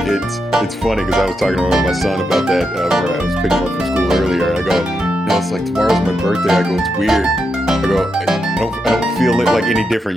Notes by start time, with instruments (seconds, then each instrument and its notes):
Already playing: steel-string acoustic guitar F2
0.09 steel-string acoustic guitar D4 F4, mandolin F5
0.22 upright bass A#1, steel-string acoustic guitar A#2, mandolin D5
0.52 steel-string acoustic guitar D3 A#3 D4 F4, five-string banjo A#3 D4
0.68 steel-string acoustic guitar D4 F4
0.81 upright bass F1, steel-string acoustic guitar A2, mandolin A#5
0.98 mandolin D5
1.11 steel-string acoustic guitar A#2, five-string banjo A#3 D4, mandolin F5
1.27 mandolin A#5
1.41 upright bass C2, steel-string acoustic guitar C3, mandolin C6
1.58 mandolin A#5
1.71 steel-string acoustic guitar E3 G3 C4 E4, five-string banjo G3 C4 E4, mandolin A5
1.87 mandolin F#5
2.01 upright bass G2, steel-string acoustic guitar D3, mandolin G5
2.17 mandolin C5
2.31 steel-string acoustic guitar C3, five-string banjo G3 C4 E4, mandolin E5
2.47 mandolin G5
2.60 upright bass A#1, steel-string acoustic guitar A#2, mandolin F5
2.77 mandolin E5
2.90 steel-string acoustic guitar D3 A#3 D4 F4, five-string banjo A#3 D4, mandolin D5
3.06 mandolin C5
3.20 upright bass F1, steel-string acoustic guitar F2, mandolin D5
3.36 mandolin F4
3.50 steel-string acoustic guitar D3 A#3 D4 F4, five-string banjo A#3 D4, mandolin A#4
3.66 mandolin D5
3.80 upright bass C2, steel-string acoustic guitar C3, mandolin E5
3.96 mandolin D5
4.09 steel-string acoustic guitar E3 G3 C4 E4, five-string banjo G3 C4 E4, mandolin C5
4.26 steel-string acoustic guitar C4 E4, mandolin A#4
4.39 upright bass D2, steel-string acoustic guitar G2, mandolin C5
4.56 mandolin D5
4.69 upright bass E2, steel-string acoustic guitar E3 G3 C4 E4, five-string banjo G3 C4 E4, mandolin A#4
4.86 mandolin G4
4.99 steel-string acoustic guitar F2, upright bass F2, mandolin A4
5.28 steel-string acoustic guitar F3 A3 C4 F4, five-string banjo A3 C4 F4
5.59 upright bass C2, steel-string acoustic guitar C3
5.75 mandolin E5
5.88 steel-string acoustic guitar F3 A3 C4 F4, five-string banjo A3 C4 F4, mandolin D5
6.05 mandolin B4
6.18 upright bass F2, steel-string acoustic guitar F2, mandolin C5
6.35 mandolin E5
6.48 steel-string acoustic guitar F3 A3 C4 F4, five-string banjo A3 C4 F4, mandolin F5
6.65 mandolin G5
6.78 upright bass E2, steel-string acoustic guitar A2, mandolin A5
6.94 mandolin C5
7.07 upright bass D2, steel-string acoustic guitar A#2, five-string banjo A3 C4 F4, mandolin F5
7.24 mandolin A5
7.37 upright bass C2, steel-string acoustic guitar C3, mandolin G5
7.54 mandolin F5
7.67 steel-string acoustic guitar E3 G3 C4 E4, five-string banjo G3 C4 E4, mandolin E5
7.84 mandolin D5
7.97 upright bass G2, steel-string acoustic guitar G2, mandolin E5
8.14 mandolin G5
8.27 steel-string acoustic guitar E3 G3 C4 E4, five-string banjo G3 C4 E4, mandolin G#5
8.43 mandolin A5
8.56 upright bass A#1, steel-string acoustic guitar A#2, mandolin A#5
8.73 mandolin D5
8.86 steel-string acoustic guitar D3 A#3 D4 F4, five-string banjo A#3 D4, mandolin F5
9.02 mandolin A#5
9.16 steel-string acoustic guitar F2, upright bass F2, mandolin A5
9.32 mandolin A#5
9.46 steel-string acoustic guitar D3 A#3 D4 F4, five-string banjo A#3 D4, mandolin C6
9.62 mandolin A5
9.75 upright bass A#1, steel-string acoustic guitar A#2, mandolin A#5